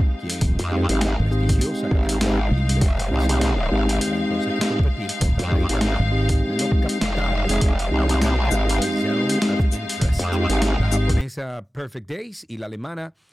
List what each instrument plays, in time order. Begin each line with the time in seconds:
Already playing: string section G#3 D#4 F5
0.30 closed hi-hat
0.41 fingered electric bass D#1, kick, closed hi-hat
0.59 wobble bass F2, closed hi-hat
0.71 tonewheel organ G#3 C4 D#4 G4
0.89 wobble bass G#1, tonewheel organ G#3 C4 D#4 G4, snare, closed hi-hat
1.01 snare, closed hi-hat
1.19 fingered electric bass G#1
1.31 tonewheel organ G#3 C4 D#4 G4
1.49 kick, closed hi-hat
1.61 closed hi-hat
1.91 wobble bass G#1, kick
2.09 closed hi-hat
2.21 tonewheel organ G#3 C4 D#4 G4, snare, closed hi-hat
2.51 fingered electric bass C2
2.69 closed hi-hat
2.81 wobble bass F1, kick, closed hi-hat
2.99 closed hi-hat
3.11 wobble bass C2, tonewheel organ G#3 C4 D#4 G4
3.29 tonewheel organ G#3 C4 D#4 G4, closed hi-hat
3.41 snare, closed hi-hat
3.71 wobble bass G#1, tonewheel organ G#3 C4 D#4 G4
3.89 closed hi-hat
4.01 closed hi-hat
4.61 tonewheel organ G#3 C4 D#4 G4, snare, closed hi-hat
4.79 kick
5.09 closed hi-hat
5.21 fingered electric bass D#1, kick, closed hi-hat
5.39 wobble bass F2, closed hi-hat
5.51 tonewheel organ G#3 C4 D#4 G4, kick
5.69 wobble bass G#1, tonewheel organ G#3 C4 D#4 G4, snare, closed hi-hat
5.81 snare, closed hi-hat
5.99 fingered electric bass G#1
6.11 tonewheel organ G#3 C4 D#4 G4
6.29 kick, closed hi-hat
6.59 closed hi-hat
6.72 kick
6.89 closed hi-hat
7.01 wobble bass F1, snare, closed hi-hat
7.49 wobble bass F1, tonewheel organ G#3 C4 D#4 G#4, closed hi-hat
7.61 wobble bass F1, kick, closed hi-hat
7.79 closed hi-hat
7.91 wobble bass C2, tonewheel organ G#3 C4 D#4 G4
8.09 tonewheel organ G#3 C4 D#4 G4, closed hi-hat
8.22 snare, closed hi-hat
8.32 wobble bass B1
8.51 wobble bass G#1, tonewheel organ G#3 C4 D#4 G4, shaker
8.69 closed hi-hat
8.82 closed hi-hat
9.29 closed hi-hat
9.42 tonewheel organ G#3 C4 D#4 G4, snare, closed hi-hat
9.59 kick
9.72 shaker
9.89 closed hi-hat
10.01 fingered electric bass D#1, kick, closed hi-hat
10.19 wobble bass F2, closed hi-hat
10.32 tonewheel organ G#3 C4 D#4 G4
10.49 wobble bass G#1, tonewheel organ G#3 C4 D#4 G4, snare, closed hi-hat
10.62 snare, closed hi-hat
10.79 fingered electric bass G#1
10.92 tonewheel organ G#3 C4 D#4 G4, shaker
11.09 kick, closed hi-hat